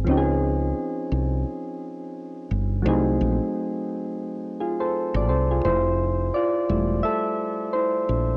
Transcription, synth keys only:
0.05 F3 C4 C#4
0.10 D#4 G4
0.18 G#4
2.82 F#3 A3 C4
2.87 D#4 G#4
4.60 F4 G#4
4.80 A4 C5
5.16 D5
5.29 A4 C5
5.51 F4 G#4
5.65 E4 C5
6.34 F4 D5
6.69 G3 A3 E4
7.03 A4 E5
7.73 E4 C5

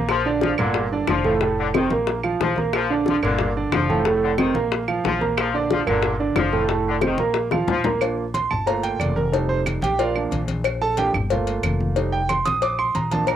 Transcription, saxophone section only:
0.09 F3
0.42 F3
0.58 D3
1.08 F3
1.59 D3
1.75 D#3
2.41 F3
2.74 F3
3.08 F3
3.24 D3
3.74 F3
4.22 D3
4.39 D#3
5.06 F3
5.39 F3
5.71 F3
5.88 D3
6.37 F3
6.87 D3
7.05 D#3
7.69 F3

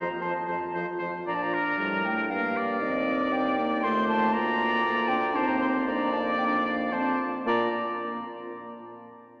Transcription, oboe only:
0.21 C5
0.47 C5
0.74 C5
0.99 C5
1.27 D5
1.54 A#4
2.30 A#4
2.57 D5
3.83 C5
4.34 D5
5.36 C5
5.87 D5
6.92 C5
7.47 D5

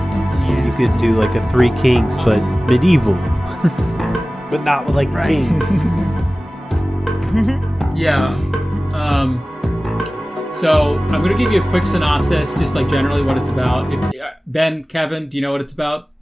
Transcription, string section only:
Already playing: C#3 F#3 B3 E4 A4
7.81 D#3
7.97 G#3 C#4
8.48 B4
9.53 F#4

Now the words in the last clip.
yeah. you could do like a Three Kings, but medieval, but not with like Right. kings. Yeah. Um, so I'm going to give you a quick synopsis, just like generally what it's about. If uh, Ben, Kevin, do you know what it's about?